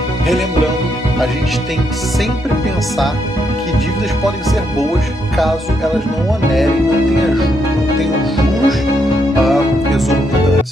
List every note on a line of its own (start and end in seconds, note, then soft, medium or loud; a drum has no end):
0.00 2.47 B3 medium
0.00 2.50 D#4 medium
0.00 2.50 B4 medium
0.00 2.47 F#5 medium
0.07 0.13 B1 soft
0.07 0.12 B2 soft
0.07 0.12 F#3 soft
0.19 0.24 B2 medium
0.19 0.24 D#4 medium
0.19 taiko medium
0.32 0.37 B1 soft
0.32 0.37 B2 soft
0.32 0.36 B3 soft
0.55 0.61 B1 medium
0.55 0.61 B2 medium
0.55 0.60 D#4 medium
0.55 taiko medium
0.68 0.73 B2 soft
0.68 0.73 B3 soft
0.80 0.86 B1 soft
0.80 0.85 B2 soft
0.80 0.85 F#3 soft
0.92 0.98 B2 soft
0.92 0.97 B3 soft
1.04 1.10 B1 medium
1.04 1.09 B2 medium
1.04 1.09 D#4 medium
1.04 taiko medium
1.16 1.22 B2 soft
1.16 1.21 B3 soft
1.28 1.34 B1 soft
1.28 1.34 B2 soft
1.28 1.33 F#3 soft
1.41 1.46 B2 medium
1.41 1.46 D#4 medium
1.41 taiko medium
1.53 1.58 B1 soft
1.53 1.58 B2 soft
1.53 1.58 B3 soft
1.77 1.83 B1 medium
1.77 1.83 B2 medium
1.77 1.82 D#4 soft
1.77 taiko medium
1.90 1.95 B2 soft
1.90 1.95 B3 soft
2.02 2.08 B1 soft
2.02 2.07 B2 soft
2.02 2.07 F#3 soft
2.13 2.19 B2 medium
2.13 2.19 D#4 medium
2.13 taiko medium
2.27 2.32 B1 soft
2.27 2.32 B2 soft
2.27 2.32 B3 soft
2.50 2.56 G#1 soft
2.50 2.56 G#2 medium
2.50 3.21 G#2 soft
2.50 6.01 B3 soft
2.50 2.55 D#4 medium
2.50 6.01 D#4 soft
2.50 6.18 B4 medium
2.50 6.13 G#5 soft
2.50 taiko medium
2.63 2.68 G#2 soft
2.63 2.68 B3 soft
2.75 2.80 G#1 soft
2.75 2.80 G#2 soft
2.75 2.80 G#3 soft
2.88 2.93 G#2 soft
2.88 2.93 B3 soft
3.00 3.05 G#1 soft
3.00 3.05 G#2 soft
3.00 3.05 D#4 soft
3.00 taiko medium
3.12 3.17 G#2 soft
3.12 3.17 B3 soft
3.23 3.29 G#1 soft
3.23 3.30 G#2 soft
3.23 3.28 G#3 soft
3.36 3.42 G#2 medium
3.36 3.41 D#4 medium
3.36 taiko medium
3.48 3.54 G#1 soft
3.48 3.54 G#2 soft
3.48 3.53 B3 soft
3.73 3.79 G#1 soft
3.73 3.78 G#2 medium
3.73 3.78 D#4 soft
3.73 taiko medium
3.85 3.91 G#2 soft
3.85 3.90 B3 soft
3.97 4.02 G#1 soft
3.97 4.02 G#2 soft
3.97 4.02 G#3 soft
4.10 4.15 G#2 soft
4.10 4.15 D#4 soft
4.10 taiko medium
4.22 4.27 G#1 soft
4.22 4.27 G#2 soft
4.22 4.28 B3 soft
4.46 4.52 G#1 soft
4.46 4.52 G#2 soft
4.46 4.51 D#4 soft
4.46 taiko medium
4.59 4.64 G#2 soft
4.59 4.64 B3 soft
4.71 4.76 G#1 soft
4.71 4.76 G#2 soft
4.71 4.76 G#3 soft
4.84 4.88 G#2 soft
4.84 4.88 B3 soft
4.95 5.01 G#1 soft
4.95 5.01 G#2 soft
4.95 5.01 D#4 soft
4.95 taiko medium
5.07 5.13 G#2 soft
5.07 5.12 B3 soft
5.20 5.25 G#1 soft
5.20 5.24 G#2 soft
5.20 5.25 G#3 soft
5.32 5.37 G#2 soft
5.32 5.37 D#4 soft
5.32 taiko medium
5.44 5.50 G#1 soft
5.44 5.49 G#2 soft
5.44 5.49 B3 soft
5.68 5.74 G#1 soft
5.68 5.74 G#2 soft
5.68 5.73 D#4 soft
5.68 taiko medium
5.81 5.86 G#2 soft
5.81 5.86 B3 soft
5.93 5.98 G#1 soft
5.93 5.98 G#2 soft
5.93 5.99 G#3 soft
5.93 taiko high medium
6.05 6.10 G#2 soft
6.05 6.11 D#4 soft
6.05 taiko high medium
6.17 6.23 G#1 soft
6.17 6.22 G#2 soft
6.17 6.23 B3 soft
6.17 6.41 B3 medium
6.17 6.40 B4 soft
6.17 taiko low-mid medium
6.30 taiko low medium
6.42 6.85 C#2 medium
6.42 6.50 C#4 soft
6.42 6.50 D#4 soft
6.42 7.40 E4 medium
6.42 6.51 C#5 soft
6.42 7.40 E5 medium
6.42 6.51 G#5 soft
6.42 taiko medium
6.66 6.74 C#4 soft
6.66 6.75 D#4 soft
6.66 6.76 C#5 soft
6.66 6.76 G#5 soft
6.79 taiko medium
6.91 7.34 C#2 medium
6.91 6.99 C#4 soft
6.91 6.99 D#4 soft
6.91 6.99 C#5 soft
6.91 7.00 G#5 soft
7.15 7.23 C#4 soft
7.15 7.23 D#4 soft
7.15 7.24 C#5 soft
7.15 7.25 G#5 soft
7.15 taiko medium
7.40 7.83 C#2 medium
7.40 7.83 C#2 soft
7.40 7.48 C#4 soft
7.40 7.48 D#4 soft
7.40 8.37 D#4 medium
7.40 7.49 C#5 soft
7.40 8.38 D#5 medium
7.40 7.49 G#5 soft
7.40 taiko medium
7.64 7.72 C#4 soft
7.64 7.72 D#4 soft
7.64 7.72 C#5 soft
7.64 7.72 G#5 soft
7.77 taiko medium
7.88 8.32 C#2 medium
7.88 7.97 C#4 soft
7.88 7.96 D#4 soft
7.88 7.97 C#5 soft
7.88 7.97 G#5 soft
8.13 8.21 C#4 soft
8.13 8.21 D#4 soft
8.13 8.21 C#5 soft
8.13 8.21 G#5 soft
8.37 8.81 C#2 soft
8.37 8.81 C#2 medium
8.37 9.33 C#4 medium
8.37 8.46 C#4 medium
8.37 8.46 D#4 medium
8.37 8.45 C#5 soft
8.37 9.33 C#5 medium
8.37 8.45 G#5 medium
8.37 taiko medium
8.62 8.70 C#4 soft
8.62 8.70 D#4 soft
8.62 8.70 C#5 soft
8.62 8.71 G#5 soft
8.74 taiko medium
8.87 9.29 C#2 medium
8.87 9.30 C#2 medium
8.87 8.95 C#4 soft
8.87 8.95 D#4 soft
8.87 8.96 C#5 soft
8.87 8.95 G#5 soft
9.11 9.19 C#4 soft
9.11 9.19 D#4 soft
9.11 9.19 C#5 soft
9.11 9.20 G#5 soft
9.11 taiko medium
9.35 9.78 C#2 medium
9.35 9.43 C#4 medium
9.35 9.44 D#4 soft
9.35 9.84 E4 medium
9.35 9.43 C#5 soft
9.35 9.83 E5 medium
9.35 9.43 G#5 soft
9.35 taiko medium
9.60 9.68 C#4 soft
9.60 9.68 D#4 soft
9.60 9.68 C#5 soft
9.60 9.68 G#5 soft
9.72 taiko medium
9.84 10.27 C#2 medium
9.84 9.93 C#4 medium
9.84 9.93 D#4 soft
9.84 9.92 C#5 soft
9.84 9.93 G#5 soft
10.07 10.17 C#4 soft
10.07 10.17 D#4 soft
10.07 10.30 E4 medium
10.07 10.17 C#5 soft
10.07 10.31 E5 medium
10.07 10.17 G#5 soft
10.31 10.61 F#1 medium
10.31 10.61 F#2 medium
10.31 10.40 C#4 medium
10.31 10.40 F#4 medium
10.31 10.61 A4 medium
10.31 10.42 C#5 soft
10.31 10.42 F#5 soft
10.31 10.61 A5 medium
10.31 taiko medium
10.57 10.61 C#4 medium
10.57 10.61 F#4 soft
10.57 10.61 F#5 soft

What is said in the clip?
relembrando, a gente tem que sempre pensar que dívidas podem ser boas caso elas não onerem, não, tenha, não tenham juros uh, exorbitantes.